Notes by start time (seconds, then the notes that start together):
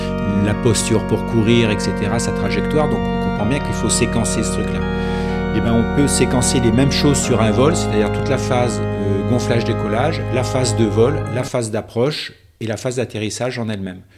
Already playing: F#1 F#2 A#3 A#4 D#5
0.54 C#5
1.47 C5
2.44 F5
3.38 D#1 D#2 F#3 A#3 A#4 D#5
4.81 G#5
5.28 F#5
6.73 F5
7.23 G#1 G#2 G#3 C4 G#4 F5
8.25 D#5
11.24 C#3 G#4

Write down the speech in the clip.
la posture pour courir, etc., sa trajectoire. Donc on comprend bien qu'il faut séquencer ce truc-là. Eh ben, on peut séquencer les mêmes choses sur un vol, c'est-à-dire toute la phase euh, gonflage-décollage, la phase de vol, la phase d'approche et la phase d'atterrissage en elle-même.